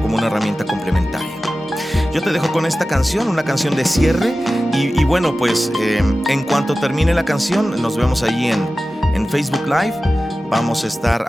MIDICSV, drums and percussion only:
0, 0, Header, 1, 2, 480
1, 0, Start_track
1, 0, Key_signature, -3, "major"
1, 0, Tempo, 506757
1, 1840, Time_signature, 4, 2, 24, 8
1, 10539, End_track
2, 0, Start_track
2, 0, Title_t, "Drums"
2, 157, Note_on_c, 9, 54, 75
2, 252, Note_off_c, 9, 54, 0
2, 394, Note_on_c, 9, 39, 123
2, 489, Note_off_c, 9, 39, 0
2, 634, Note_on_c, 9, 54, 67
2, 729, Note_off_c, 9, 54, 0
2, 873, Note_on_c, 9, 36, 125
2, 968, Note_off_c, 9, 36, 0
2, 1115, Note_on_c, 9, 54, 66
2, 1210, Note_off_c, 9, 54, 0
2, 1362, Note_on_c, 9, 39, 116
2, 1456, Note_off_c, 9, 39, 0
2, 1595, Note_on_c, 9, 54, 72
2, 1689, Note_off_c, 9, 54, 0
2, 1837, Note_on_c, 9, 36, 111
2, 1932, Note_off_c, 9, 36, 0
2, 2075, Note_on_c, 9, 54, 75
2, 2170, Note_off_c, 9, 54, 0
2, 2311, Note_on_c, 9, 39, 127
2, 2405, Note_off_c, 9, 39, 0
2, 2554, Note_on_c, 9, 54, 68
2, 2648, Note_off_c, 9, 54, 0
2, 2795, Note_on_c, 9, 36, 120
2, 2889, Note_off_c, 9, 36, 0
2, 3035, Note_on_c, 9, 54, 66
2, 3038, Note_on_c, 9, 39, 84
2, 3130, Note_off_c, 9, 54, 0
2, 3132, Note_off_c, 9, 39, 0
2, 3416, Note_on_c, 9, 38, 71
2, 3510, Note_off_c, 9, 38, 0
2, 3525, Note_on_c, 9, 38, 107
2, 3620, Note_off_c, 9, 38, 0
2, 3651, Note_on_c, 9, 38, 104
2, 3745, Note_off_c, 9, 38, 0
2, 3760, Note_on_c, 9, 36, 109
2, 3765, Note_on_c, 9, 49, 83
2, 3855, Note_off_c, 9, 36, 0
2, 3859, Note_off_c, 9, 49, 0
2, 3998, Note_on_c, 9, 54, 76
2, 4092, Note_off_c, 9, 54, 0
2, 4232, Note_on_c, 9, 39, 121
2, 4326, Note_off_c, 9, 39, 0
2, 4474, Note_on_c, 9, 54, 68
2, 4569, Note_off_c, 9, 54, 0
2, 4713, Note_on_c, 9, 36, 122
2, 4808, Note_off_c, 9, 36, 0
2, 4951, Note_on_c, 9, 54, 67
2, 5046, Note_off_c, 9, 54, 0
2, 5196, Note_on_c, 9, 39, 121
2, 5290, Note_off_c, 9, 39, 0
2, 5436, Note_on_c, 9, 54, 76
2, 5531, Note_off_c, 9, 54, 0
2, 5678, Note_on_c, 9, 36, 115
2, 5773, Note_off_c, 9, 36, 0
2, 5918, Note_on_c, 9, 54, 71
2, 6013, Note_off_c, 9, 54, 0
2, 6157, Note_on_c, 9, 39, 126
2, 6252, Note_off_c, 9, 39, 0
2, 6399, Note_on_c, 9, 54, 69
2, 6494, Note_off_c, 9, 54, 0
2, 6638, Note_on_c, 9, 36, 126
2, 6733, Note_off_c, 9, 36, 0
2, 6882, Note_on_c, 9, 54, 65
2, 6977, Note_off_c, 9, 54, 0
2, 7129, Note_on_c, 9, 39, 126
2, 7223, Note_off_c, 9, 39, 0
2, 7359, Note_on_c, 9, 54, 77
2, 7453, Note_off_c, 9, 54, 0
2, 7601, Note_on_c, 9, 36, 113
2, 7696, Note_off_c, 9, 36, 0
2, 7840, Note_on_c, 9, 54, 72
2, 7935, Note_off_c, 9, 54, 0
2, 8073, Note_on_c, 9, 39, 125
2, 8167, Note_off_c, 9, 39, 0
2, 8317, Note_on_c, 9, 54, 66
2, 8411, Note_off_c, 9, 54, 0
2, 8556, Note_on_c, 9, 36, 124
2, 8650, Note_off_c, 9, 36, 0
2, 8794, Note_on_c, 9, 54, 66
2, 8889, Note_off_c, 9, 54, 0
2, 9039, Note_on_c, 9, 39, 122
2, 9133, Note_off_c, 9, 39, 0
2, 9280, Note_on_c, 9, 54, 70
2, 9374, Note_off_c, 9, 54, 0
2, 9521, Note_on_c, 9, 36, 122
2, 9616, Note_off_c, 9, 36, 0
2, 9757, Note_on_c, 9, 54, 72
2, 9852, Note_off_c, 9, 54, 0
2, 10000, Note_on_c, 9, 39, 120
2, 10094, Note_off_c, 9, 39, 0
2, 10247, Note_on_c, 9, 54, 66
2, 10342, Note_off_c, 9, 54, 0
2, 10480, Note_on_c, 9, 36, 116
2, 10539, Note_off_c, 9, 36, 0
2, 10539, End_track
0, 0, End_of_file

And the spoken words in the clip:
como una herramienta complementaria. Yo te dejo con esta canción, una canción de cierre. Y, bueno, pues eh, en cuanto termine la canción, nos vemos allí en, en Facebook Live. Vamos a estar